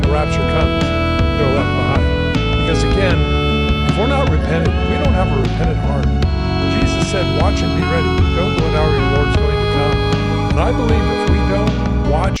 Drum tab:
SD |----o-------o---|----o-------o---|----o-------o---|----o-------o---|
FT |o--o--o------o-o|o--o--o-o----o-o|o--o--o------o-o|o--o--o------o-o|
BD |o-----o---o-----|o-----o-o-o-----|o-----o---o-----|o-----o-o-o-----|